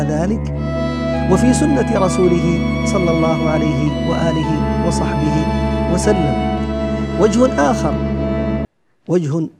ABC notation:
X:1
M:4/4
L:1/16
Q:1/4=56
K:A
V:1 name="Violin"
z2 e2 g3 d' c'6 b2 | a6 f2 e6 z2 |]
V:2 name="Violin"
z2 E4 E4 E4 E2 | E2 E4 E4 E4 E2 |]
V:3 name="Viola"
z2 B,4 B,4 B,4 B,2 | A,2 A,4 A,4 A,4 A,2 |]
V:4 name="Cello" clef=bass
D,,4 D,,4 D,,4 D,,4 | C,,4 C,,4 C,,4 C,,4 |]